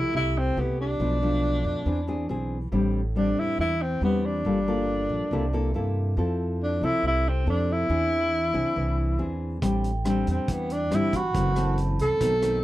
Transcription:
Already playing: F3 A3 E4 G4
0.13 C2 C3 E4
0.38 C4
0.56 C2 A3 B3 E4 G4
0.81 D4
1.00 B1 B2 F3 A3 D4
1.23 F3 A3 D4
1.65 F2
1.86 E2 E3 C4 D4 G#4
2.08 C4 D4 G#4
2.29 B1 C4 D4 G#4
2.72 A1 A2 G3 C4 D4
3.16 G3 C4 D4
3.39 E4
3.58 E2 E3 E4
3.82 C4
4.01 E2 G3 B3 C4 D4
4.25 D4
4.45 G1 G3 A#3 F4 A4
4.68 A#3 F4 A4
5.09 A#1
5.31 C2 C3 A#3 E4 A4
5.53 A#3 E4 A4
5.74 G2 A#3 E4 A4
6.17 F2 F3 C4 E4 A4
6.63 D4
6.81 C2 C4 E4 A4
7.03 C2 C3
7.07 E4
7.29 C4
7.47 F2 C4 D4 E4 A4
7.72 E4
7.89 E2 E3 C4 D4 G#4
8.54 C2 C4 D4 G#4
8.76 C2 E3
9.19 E2 C4 D4 G#4
9.62 A1 A2 G3 C4 D4 G5, kick, cross-stick, closed hi-hat
9.84 closed hi-hat
10.04 G3 C4 D4, cross-stick, closed hi-hat
10.27 E2 C4, closed hi-hat
10.48 E2 E3, kick, closed hi-hat
10.52 B3
10.70 D4, closed hi-hat
10.91 G1 G3 C4 D4, cross-stick, closed hi-hat
10.95 E4
11.12 F#4 B5, kick, closed hi-hat
11.34 F#1 F#2 E3 A3 C4, kick, closed hi-hat
11.55 E3 A3 C4 A5, cross-stick, closed hi-hat
11.78 closed hi-hat
11.99 C2 A4, closed hi-hat
12.20 B1 B2 D#3 A3 C4, kick, closed hi-hat
12.42 D#3 A3 C4, cross-stick, closed hi-hat

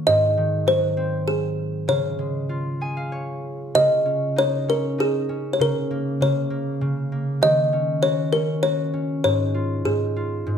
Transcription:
Already playing: D#3 A#3 F#4
0.07 G#2 D#5
0.37 D#3
0.67 F#3 C5
0.97 C4
1.28 G#4
1.88 C#3 C#5
2.19 G#3
2.49 F4
2.81 G#4 G#5
2.97 F5
3.12 C#5
3.75 C#3 D#5
4.05 C#4
4.36 D#4 C#5
4.68 C#4 A#4
4.98 D#4 G#4
5.29 C#4
5.53 C#5
5.59 C#3 A#4
5.91 A#3
6.21 C#3 C#5
6.50 A#3
6.81 C#3
7.12 A#3
7.41 D#3 D#5
7.73 C#4
8.02 F#4 C#5
8.33 C#4 A#4
8.63 F#4 C#5
8.94 C#4
9.24 G#2 C#5
9.54 F4
9.85 G#2 G#4
10.16 F4
10.47 G#2

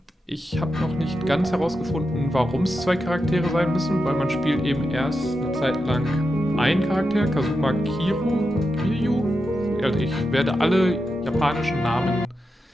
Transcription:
0.52 D#2 F#3
0.77 A#2
1.00 A#3
1.22 F#4
1.44 F5
1.67 A#3
1.88 D#2 A#3
2.12 A#2
2.34 A#3
2.55 F#4
2.78 F5
3.00 A#3
3.22 D#2 B3
3.46 D#3
3.55 D#4
3.67 B3
3.89 F#4
4.12 C#5
4.33 B3
4.55 D#2 C#4
4.78 D#3
5.00 B3
5.23 B3 F#4
5.44 C#5
5.55 D#4
5.66 B3
5.88 D#2 C#4
6.11 D#3
6.33 G#3
6.54 F4
6.77 C#5
6.99 G#3
7.21 D#2 B3
7.44 D#3
7.55 A#3
7.66 G#3
7.88 G#3 D#4
8.11 B4
8.22 B3
8.33 G#3
8.55 D#2 A#3
8.79 A#2
9.02 G#3
9.24 G#3 F#4
9.47 A#4
9.72 G#3
9.93 D#2 A#3
10.17 A#2
10.40 A#3
10.62 A#3 F4 G#4
10.86 D5
11.11 A#3
11.33 D#2 F#3 A#3 F4 A#4 F5
12.03 F#3 A#3 F5

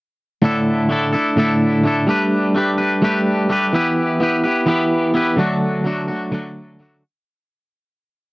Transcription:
0.42 A2 D3 A3 D4 E4 A4
0.89 A3 D4 E4 A4
1.13 A3 D4 E4 A4
1.36 A2 D3 A3 D4 E4 A4
1.84 A3 D4 E4 A4
2.07 G3 A3 D4 G4 B4
2.55 A3 D4 G4 B4
2.78 D4 G4 B4
3.02 G3 A3 D4 G4 B4
3.49 A3 D4 G4 B4
3.73 E3 B3 E4 G4 B4
4.20 B3 E4 G4 B4
4.44 E4 G4 B4
4.66 E3 B3 E4 G4 B4
5.14 B3 E4 G4 B4
5.36 D3 F#3 A3 D4 F#4
5.84 F#3 A3 D4 F#4
6.08 A3 D4 F#4
6.32 D3 F#3 A3 D4 F#4
6.79 F#3 A3 D4 F#4

